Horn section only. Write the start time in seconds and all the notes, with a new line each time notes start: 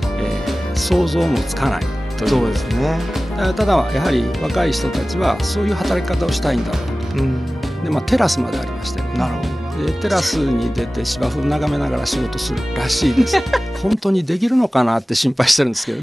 0.03 F4 A#4 D5
0.78 C5
0.93 C#4 G4 A#4
1.37 C#4 G#4
1.83 C4 D#4 G4
2.12 G#4
2.27 A#4
2.56 B3 F4 G#4
3.61 G4 A#4 D5
4.35 C5
4.51 D4 F4 A#4
4.96 D4 F4 G#4
5.40 A#3 D4 G4
7.64 G4
7.92 G4
8.08 A3 C4 F4
8.97 A#3 C#4 F4
9.71 C#4 F4 A#4
11.24 B3 D#4 F#4
11.68 B3 F4
12.13 B3 D#4 F#4
12.50 G#4
12.58 D4 F4 A#4
12.87 D4 F4 A#4